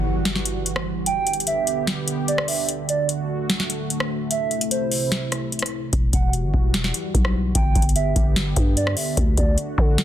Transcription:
0.00 1.05 E3 medium
0.00 1.05 G3 medium
0.00 1.05 F#4 medium
0.00 impact medium
0.25 snare loud
0.25 closed hi-hat medium
0.36 snare medium
0.46 closed hi-hat medium
0.66 closed hi-hat medium
0.76 cross-stick loud
1.06 4.28 D3 medium
1.06 2.67 B3 medium
1.06 2.67 G4 medium
1.06 1.44 G5 loud
1.06 closed hi-hat medium
1.27 closed hi-hat medium
1.33 closed hi-hat medium
1.40 closed hi-hat medium
1.47 1.85 E5 medium
1.47 closed hi-hat medium
1.67 closed hi-hat medium
1.87 snare loud
1.87 closed hi-hat medium
2.08 closed hi-hat medium
2.28 2.47 D5 medium
2.28 closed hi-hat medium
2.38 cross-stick loud
2.48 2.68 E5 medium
2.48 open hi-hat medium
2.69 5.90 A3 medium
2.69 4.29 F#4 medium
2.69 closed hi-hat medium
2.89 3.08 D5 medium
2.89 closed hi-hat medium
3.09 closed hi-hat medium
3.50 snare loud
3.50 closed hi-hat medium
3.60 snare medium
3.70 closed hi-hat medium
3.90 closed hi-hat medium
4.00 cross-stick loud
4.31 5.91 C3 medium
4.31 5.91 E4 medium
4.31 4.69 E5 loud
4.31 closed hi-hat medium
4.51 closed hi-hat medium
4.61 closed hi-hat medium
4.71 5.48 C5 medium
4.71 closed hi-hat medium
4.92 open hi-hat medium
5.12 snare loud
5.12 closed hi-hat medium
5.32 cross-stick medium
5.32 closed hi-hat medium
5.52 closed hi-hat soft
5.59 cross-stick loud
5.59 closed hi-hat medium
5.66 closed hi-hat medium
5.93 6.12 E1 loud
5.93 7.53 E3 medium
5.93 7.53 G3 medium
5.93 7.53 F#4 medium
5.93 kick loud
5.93 closed hi-hat medium
6.13 6.45 E1 loud
6.13 6.33 F#5 medium
6.13 kick loud
6.13 closed hi-hat medium
6.33 closed hi-hat medium
6.44 6.53 G1 loud
6.54 6.93 E1 loud
6.54 kick loud
6.74 snare loud
6.74 closed hi-hat medium
6.84 snare medium
6.94 closed hi-hat medium
7.14 7.53 B1 loud
7.14 kick medium
7.14 closed hi-hat medium
7.25 cross-stick medium
7.55 7.75 G1 loud
7.55 10.04 D3 medium
7.55 9.16 B3 medium
7.55 9.16 G4 medium
7.55 7.93 G5 loud
7.55 kick loud
7.55 closed hi-hat medium
7.75 8.14 G1 loud
7.75 kick loud
7.75 closed hi-hat medium
7.82 closed hi-hat medium
7.89 closed hi-hat medium
7.96 8.34 E5 medium
7.96 closed hi-hat medium
8.16 8.55 G1 loud
8.16 kick loud
8.16 closed hi-hat medium
8.36 snare loud
8.36 closed hi-hat medium
8.56 8.95 G2 loud
8.56 kick loud
8.56 closed hi-hat medium
8.76 8.96 D5 medium
8.76 closed hi-hat medium
8.87 cross-stick loud
8.97 9.16 E5 medium
8.97 open hi-hat medium
9.17 9.37 D2 loud
9.17 10.04 A3 medium
9.17 10.04 F#4 medium
9.17 kick loud
9.17 closed hi-hat medium
9.37 9.57 D2 loud
9.37 9.57 D5 medium
9.37 kick medium
9.37 closed hi-hat medium
9.58 closed hi-hat medium
9.78 10.04 D3 loud
9.78 kick loud
9.98 snare loud
9.98 closed hi-hat medium

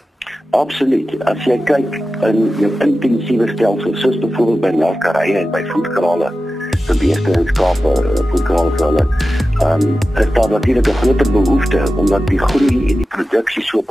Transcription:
0.15 6.69 D#3 medium
0.15 6.69 G#3 medium
0.15 6.69 B3 medium
0.15 6.69 G#4 medium
1.39 1.58 F#5 medium
1.60 1.79 F5 medium
2.01 2.39 D#5 medium
2.42 2.80 C#5 medium
2.82 3.40 B4 medium
4.68 4.87 F#5 loud
4.89 5.08 F5 medium
5.29 5.68 D#5 medium
5.70 6.28 B4 medium
6.73 7.05 G#1 loud
6.73 13.04 D#3 medium
6.73 13.04 G#3 medium
6.73 13.04 B3 medium
6.73 9.98 G#4 medium
6.73 kick loud
6.73 closed hi-hat medium
6.73 crash medium
6.93 closed hi-hat medium
7.04 7.33 G#2 loud
7.14 closed hi-hat medium
7.34 8.59 G#1 loud
7.34 kick medium
7.55 snare loud
7.55 closed hi-hat medium
7.75 closed hi-hat medium
7.96 closed hi-hat medium
8.17 closed hi-hat medium
8.37 closed hi-hat medium
8.58 8.97 B1 medium
8.58 closed hi-hat medium
8.79 closed hi-hat medium
8.99 9.38 B1 loud
8.99 kick medium
9.20 snare loud
9.20 closed hi-hat medium
9.40 9.99 G#2 loud
9.40 kick medium
9.40 closed hi-hat medium
9.60 closed hi-hat medium
9.81 closed hi-hat medium
10.02 10.41 G#1 loud
10.02 13.04 F#4 medium
10.02 kick loud
10.02 closed hi-hat medium
10.22 closed hi-hat medium
10.43 closed hi-hat medium
10.63 11.88 G#1 loud
10.63 kick loud
10.84 snare loud
10.84 closed hi-hat medium
11.04 closed hi-hat medium
11.25 closed hi-hat medium
11.45 closed hi-hat medium
11.66 closed hi-hat medium
11.87 12.09 F#1 loud
11.87 closed hi-hat medium
12.07 12.27 G#1 medium
12.07 closed hi-hat medium
12.28 12.47 G#1 loud
12.28 kick medium
12.48 snare loud
12.48 closed hi-hat medium
12.69 13.04 G#1 loud
12.69 kick medium
12.69 closed hi-hat medium
12.89 closed hi-hat medium

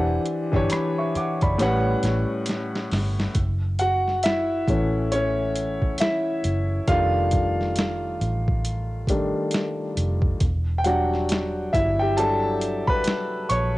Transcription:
0.00 0.17 E1 loud
0.00 0.32 E3 medium
0.00 0.33 D4 medium
0.00 0.34 G4 medium
0.00 1.60 C5 medium
0.00 0.35 F#5 medium
0.00 1.60 A5 medium
0.26 closed hi-hat medium
0.52 0.67 G1 medium
0.52 0.83 E3 medium
0.52 0.84 D4 medium
0.52 0.84 G4 medium
0.52 kick medium
0.52 cross-stick soft
0.56 0.72 C#5 medium
0.70 0.96 D5 soft
0.70 0.96 B5 medium
0.70 cross-stick loud
0.70 closed hi-hat medium
0.98 1.15 E5 medium
0.98 1.14 C#6 medium
1.15 1.41 F#5 medium
1.15 1.41 D6 medium
1.15 muted fingered electric bass stroke soft
1.15 closed hi-hat soft
1.41 1.56 F#1 medium
1.41 1.84 D5 medium
1.41 1.84 B5 medium
1.41 kick medium
1.41 cross-stick soft
1.41 closed hi-hat soft
1.58 1.94 A1 medium
1.58 3.01 A2 medium
1.58 3.02 G3 medium
1.58 3.02 C#4 medium
1.58 3.03 B4 medium
1.58 snare medium
1.58 closed hi-hat medium
1.62 3.03 F#5 loud
2.03 2.24 A1 medium
2.03 snare medium
2.03 closed hi-hat medium
2.46 snare medium
2.46 closed hi-hat medium
2.75 snare medium
2.91 3.26 G1 medium
2.91 snare medium
2.91 open hi-hat soft
3.20 snare medium
3.35 4.64 F#1 medium
3.35 kick loud
3.35 closed hi-hat medium
3.79 4.21 F#4 medium
3.79 4.25 F#5 medium
3.79 closed hi-hat medium
4.08 snare soft
4.23 5.09 E4 medium
4.23 5.08 E5 medium
4.23 snare loud
4.23 closed hi-hat medium
4.68 5.78 A1 loud
4.68 5.96 E3 medium
4.68 5.97 A3 medium
4.68 5.12 C#4 medium
4.68 kick loud
4.68 closed hi-hat medium
5.12 5.97 C#4 medium
5.12 5.96 C#5 medium
5.12 closed hi-hat medium
5.56 closed hi-hat medium
5.82 kick medium
5.98 6.85 E4 medium
5.98 6.91 E5 medium
5.98 snare loud
5.98 closed hi-hat medium
6.44 6.79 F#1 medium
6.44 closed hi-hat medium
6.88 8.16 F1 loud
6.88 7.50 D#3 medium
6.88 7.50 G3 soft
6.88 7.50 A3 soft
6.88 7.50 D4 medium
6.88 8.17 F4 medium
6.88 8.16 F5 medium
6.88 kick loud
6.88 closed hi-hat medium
7.31 kick medium
7.31 closed hi-hat medium
7.61 snare soft
7.76 snare loud
7.76 closed hi-hat medium
8.21 9.31 A1 medium
8.21 closed hi-hat soft
8.48 kick medium
8.65 closed hi-hat medium
9.07 9.49 D#3 soft
9.07 9.49 G3 soft
9.07 9.49 A3 soft
9.07 9.49 D4 medium
9.07 kick medium
9.07 closed hi-hat medium
9.51 snare loud
9.51 closed hi-hat medium
9.97 10.32 F1 medium
9.97 closed hi-hat medium
10.22 kick loud
10.40 11.69 E1 loud
10.40 kick loud
10.40 closed hi-hat medium
10.78 10.85 G5 medium
10.84 11.47 F#3 medium
10.84 11.47 G3 soft
10.84 11.48 D4 medium
10.84 11.70 F#4 medium
10.84 11.76 F#5 medium
10.84 closed hi-hat medium
11.13 snare soft
11.29 snare loud
11.29 closed hi-hat medium
11.73 12.84 G1 medium
11.73 11.99 E4 medium
11.73 12.00 E5 medium
11.73 kick loud
11.73 closed hi-hat medium
11.99 12.17 G4 medium
11.99 12.16 G5 medium
12.17 12.58 F#3 medium
12.17 12.58 G3 soft
12.17 12.58 D4 medium
12.17 12.85 A4 medium
12.17 12.90 A5 medium
12.17 closed hi-hat medium
12.61 closed hi-hat medium
12.87 13.47 B4 medium
12.87 13.51 B5 medium
12.87 kick medium
13.04 snare loud
13.04 closed hi-hat medium
13.49 13.78 A#1 loud
13.49 13.78 C#5 medium
13.49 13.78 C#6 medium
13.49 closed hi-hat medium

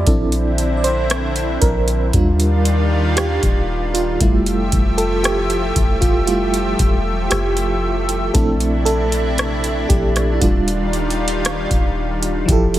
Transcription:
0.00 0.73 D5 loud
0.07 1.58 A#1 loud
0.07 2.12 D3 medium
0.07 2.12 C4 medium
0.07 2.10 C4 medium
0.07 2.10 D4 soft
0.07 2.12 E4 medium
0.07 2.11 E4 medium
0.07 2.10 A4 medium
0.07 kick loud
0.07 closed hi-hat medium
0.32 closed hi-hat soft
0.58 closed hi-hat medium
0.77 0.84 D5 medium
0.84 1.64 C5 loud
0.84 closed hi-hat medium
1.10 cross-stick loud
1.10 closed hi-hat medium
1.36 closed hi-hat soft
1.61 2.12 A#1 loud
1.61 3.13 A#4 medium
1.61 kick medium
1.61 closed hi-hat medium
1.88 closed hi-hat medium
2.13 3.39 D#2 loud
2.13 4.19 D#3 medium
2.13 3.65 G3 medium
2.13 4.19 G3 medium
2.13 4.19 D4 medium
2.13 3.65 D4 soft
2.13 4.19 F4 medium
2.13 3.66 F4 medium
2.13 kick loud
2.13 closed hi-hat medium
2.40 closed hi-hat soft
2.65 closed hi-hat medium
3.16 3.91 G4 medium
3.16 cross-stick loud
3.16 closed hi-hat medium
3.43 4.18 D#1 medium
3.43 kick medium
3.43 closed hi-hat soft
3.94 4.94 F4 medium
3.94 closed hi-hat medium
4.21 4.70 F1 loud
4.21 8.31 F3 medium
4.21 5.72 G3 medium
4.21 10.37 A3 medium
4.21 5.72 A3 soft
4.21 5.73 E4 medium
4.21 8.31 G4 medium
4.21 8.31 E5 medium
4.21 kick loud
4.21 closed hi-hat medium
4.46 closed hi-hat soft
4.72 5.72 F1 loud
4.72 kick medium
4.72 closed hi-hat medium
4.98 5.09 A4 medium
4.98 closed hi-hat medium
5.24 6.04 G4 medium
5.24 cross-stick loud
5.24 closed hi-hat medium
5.50 closed hi-hat soft
5.76 6.75 F1 loud
5.76 kick medium
5.76 closed hi-hat medium
6.01 6.25 F4 medium
6.01 kick medium
6.01 closed hi-hat medium
6.27 6.75 G3 soft
6.27 6.76 A3 soft
6.27 6.76 E4 medium
6.27 7.34 F4 medium
6.27 closed hi-hat medium
6.54 closed hi-hat soft
6.79 7.29 E1 loud
6.79 kick loud
6.79 closed hi-hat medium
7.30 8.31 F1 loud
7.30 8.37 G4 medium
7.30 cross-stick loud
7.30 closed hi-hat medium
7.57 closed hi-hat soft
8.09 closed hi-hat medium
8.34 9.86 A#1 loud
8.34 10.39 C3 medium
8.34 9.03 A3 medium
8.34 9.04 C4 medium
8.34 12.44 D4 medium
8.34 9.04 D4 medium
8.34 10.39 E4 medium
8.34 9.04 E4 medium
8.34 8.84 A4 medium
8.34 kick loud
8.34 closed hi-hat medium
8.60 closed hi-hat soft
8.85 9.92 A4 medium
8.85 closed hi-hat medium
9.12 closed hi-hat medium
9.38 cross-stick loud
9.38 closed hi-hat medium
9.64 closed hi-hat soft
9.89 10.39 A#1 loud
9.89 10.31 G4 medium
9.89 kick medium
9.89 closed hi-hat medium
10.16 cross-stick medium
10.16 closed hi-hat soft
10.34 10.41 E4 medium
10.40 11.67 D#1 loud
10.40 12.46 D#3 medium
10.40 12.46 G3 medium
10.40 11.93 G3 medium
10.40 11.93 D4 soft
10.40 10.42 F4 medium
10.40 12.46 F4 medium
10.40 11.93 F4 medium
10.40 kick loud
10.40 closed hi-hat medium
10.68 closed hi-hat medium
10.93 closed hi-hat soft
11.10 closed hi-hat medium
11.28 closed hi-hat medium
11.45 cross-stick loud
11.45 closed hi-hat medium
11.71 12.45 D#1 medium
11.71 kick medium
11.71 closed hi-hat soft
12.23 closed hi-hat medium
12.46 12.79 F1 loud
12.46 12.79 F3 medium
12.46 12.79 A3 medium
12.46 12.79 E4 medium
12.46 12.79 G4 medium
12.46 kick loud
12.46 closed hi-hat medium
12.50 12.79 G4 medium
12.50 12.79 A4 medium
12.74 closed hi-hat soft

